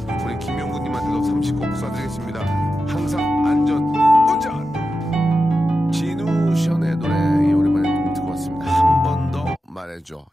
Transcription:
harp
Already playing: D2 A2 F#3 A3 B3 D4 E4 F#4 A4 D5 F#5 A5
0.08 E1 E2 G4 G5
0.28 B2
0.47 G3 F#4 F#5
0.66 A3
0.86 D4
1.05 A3
1.24 G3
1.44 B2
1.62 G3 E4 E5
1.82 A3
2.02 G3
2.22 B2
2.40 G1 G2 D4 D5
2.61 D3
2.79 A3
2.98 B3
3.17 D4 F#4 F#5
3.38 B3
3.56 A3
3.77 D3
3.94 A3 A4 A5
4.14 B3
4.34 A3
4.53 D3
4.74 A1 A2 G4 G5
4.92 E3
5.12 G3 F#4 F#5
5.31 B3
5.50 C#4
5.69 B3
5.89 G3
6.06 E3
6.26 G3 E4 E5
6.47 B3
6.66 G3
6.85 E3
7.03 G1 G2 D4 D5
7.24 D3
7.44 F#3
7.66 B3
7.84 C#4 F#4 F#5
8.06 B3
8.27 F#3
8.47 D3
8.66 F2 A4 A5
8.86 C3
9.07 F3
9.28 B3
9.46 D#1 D#2 G4 G5

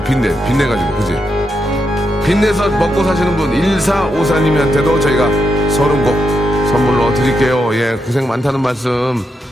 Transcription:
pipe organ
Already playing: G#1 G#2
0.01 F#5
0.18 G#4
0.36 D#3 G#5
0.50 C4 C5
0.72 G#5
0.91 C5
1.09 F#5
1.28 G#4
1.47 G#1 G#2 G#5
1.62 C#4
1.67 C#5
1.86 G#5
2.07 C#5
2.28 E5
2.50 G#4
2.71 G#3 G#5
2.87 C#4
2.92 C#5
3.15 G#5
3.39 C#5
3.62 E5
3.88 G#4
4.12 G#1 G#2 D#3 C4 D#4 G#4 C5

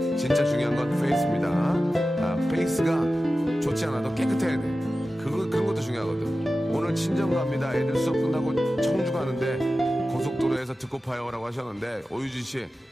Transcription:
nylon-string guitar
Already playing: F3 C4 A4 C5
0.12 A3
0.30 D3 B4 D5
0.51 F4
0.71 B3
0.91 F3
1.12 B3 D5 F5
1.32 F4
1.52 F3
1.74 F4
1.94 E3 C5 E5
2.17 A3
2.37 C4
2.57 A3 A4 C5
2.78 E3 E4 G#4
3.02 B3
3.24 D4
3.47 B3 G#4 B4
3.70 A2 E4 A4
3.95 A3
4.18 C4
4.41 E3
4.64 C4
4.85 A3
5.09 E3
5.32 A3
5.54 A2 A4
5.77 A3
6.01 E3
6.25 C4
6.46 D5
6.70 A3
6.89 E3
7.11 C4
7.31 C3 C5
7.54 A3
7.74 C4 A4
7.95 E4 B4
8.14 A4
8.36 A3
8.57 C4 B4
8.78 E4 D5
8.98 C3 C5
9.20 G3
9.41 G4
9.60 E4 E5
9.79 F5
9.99 G3
10.19 G4
10.39 E4

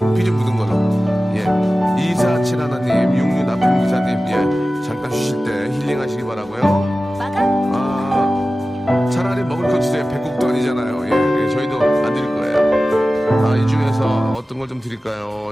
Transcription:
grand piano
Already playing: A2 A4
0.00 F#4
0.70 F#3 A3 D4
1.07 D5
1.45 F#3 A3 D4 F#5
1.81 A5
2.18 B2 F#4 D5
2.90 F#3 B3 D4 E5
3.61 F#3 B3 D4 F#5
4.32 D3 F#4 B4
5.10 A3 D4 F#4
5.87 A3 D4 F#4
6.62 G2 D5 A5
7.37 B3 D4 G4 G5
8.11 B3 D4 G4 G5
8.87 B2 B4 E5
9.63 B3 D4 F#4 D5
10.38 B3 D4 F#4
11.10 D3 F#4 C5
11.80 A3 D4 F#4 D5
12.54 A3 D4 F#4 D5
12.72 C5
12.92 A4
13.27 A2 C4 A4
14.03 A3 C4 E4

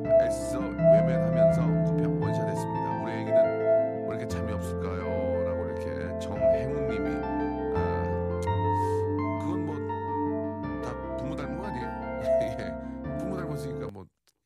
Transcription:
harp
Already playing: D4 D5
0.04 C2 E5
0.22 E4
0.41 D4
0.59 G3 F5
0.78 E3 E5
0.95 G3 C5
1.14 E4 D5
1.32 F4 E5
1.49 D2 F5
1.67 A4
1.85 D4
2.03 C4
2.21 A2 A5
2.39 A4
2.56 G4 A#5
2.74 C4 A5
2.91 A3 G5
3.09 C4
3.26 A4 E5
3.43 A#4 F5
3.59 A4 E5
3.77 C4
3.95 A3
4.12 C4
4.29 F2 D5
4.46 A4
4.64 G4
4.81 C4
4.99 A3 C5
5.17 C4
5.33 A4
5.51 A#4
5.68 A4
5.86 C4
6.03 A3
6.19 C4
6.35 C2 E5
6.53 A4
6.72 G4
6.88 D4 F5
7.05 A3 G5
7.22 D4 A5
7.40 A4 G5
7.58 A#4
7.75 F2 A5
7.94 A4
8.12 G4
8.30 F4 C6
8.46 G2 A#5
8.64 A4
8.83 G4
9.00 D4
9.18 A3 C6
9.36 D4
9.53 A4
9.71 A#4
9.89 A4 A#5
10.07 D4
10.26 A3
10.43 D4
10.63 C2 D5
10.82 A#4
11.03 E4
11.23 C4
11.43 A#3 G5
11.62 C4 A5
11.81 A#4 G5
12.01 C5 F5
12.21 A#4 E5
12.41 C4
12.61 A#3
12.83 C4
13.04 D2 D5
13.27 A4
13.49 F4
13.72 C4

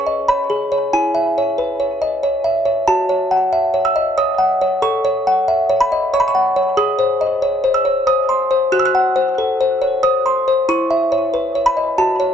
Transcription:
music box
Already playing: C#4 C#5 C#6
0.07 D#5
0.28 C#5 B5
0.50 G#4
0.72 C#5
0.93 E4 G#5
1.15 E5
1.38 C#5
1.58 B4
1.80 C#5
2.02 D#5
2.23 C#5
2.44 E5
2.65 C#5
2.88 F#4 A5
3.09 C#5
3.31 F#5
3.53 E5
3.74 C#5
3.85 E6
3.96 D#5
4.18 C#5 D#6
4.38 F#5
4.61 C#5
4.82 A4 C#6
5.05 C#5
5.27 F#5
5.48 E5
5.69 C#5
5.80 B5
5.92 D#5
6.13 C#5 C#6
6.20 B5
6.28 C#6
6.35 F#5
6.56 C#5
6.77 G#4 D#6
6.99 C5
7.21 D#5
7.42 C#5
7.64 C5
7.74 E6
7.85 C#5
8.07 C5 D#6
8.29 C6
8.51 C5
8.72 F#4 F#6
8.79 E6
8.85 F#6
8.95 F#5
9.16 C5
9.38 A4
9.61 C5
9.82 C#5
10.03 C5 D#6
10.26 C6
10.48 C5
10.69 E4 C#6
10.91 E5
11.12 C#5
11.34 B4
11.55 C#5
11.66 B5
11.77 D#5
11.98 F#4 A5
12.20 C#5

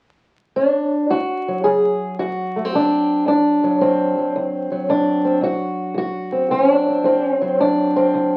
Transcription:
steel-string acoustic guitar
0.56 D4
1.10 D2 F#4
1.48 F#3
1.64 D2 G#4
2.19 D2 F#4
2.56 A3
2.65 C4
2.74 D2 D4
3.26 D2 D4
3.64 F#3
3.81 D2 C4
4.18 F#3
4.36 D2
4.71 F#3
4.89 D2 D4
5.25 C4
5.41 D2 F#4
5.94 D2 F#4
6.32 C4
6.50 D2 C#4
6.71 D4
6.88 C4
7.04 D2 C4
7.23 C#4
7.36 C4
7.42 F#3
7.60 D2 D4
7.96 C4
8.14 D2

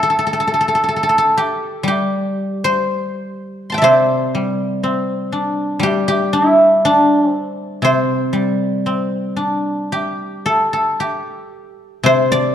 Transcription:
guzheng
Already playing: G3 D4 E4 G4
0.03 A4
0.10 A4
0.19 A4
0.27 A4
0.33 A4
0.40 A4
0.47 A4
0.54 A4
0.61 A4
0.68 A4
0.75 A4
0.84 A4
0.88 A4
0.96 A4
1.03 A4
1.09 A4
1.18 A4
1.37 G4
1.83 G3
1.88 G4
2.64 C5
3.70 A5 C6
3.74 E5 G5
3.82 C3 C5 D5
4.35 G3
4.83 C4
5.32 D4
5.79 G3 G4
6.08 G4
6.33 E4
6.85 D4
7.30 C4
7.82 C3 C5
8.33 G3
8.86 C4
9.36 D4
9.92 G4
10.46 A4
10.73 A4
11.00 G4
12.03 C3 C5
12.32 D5

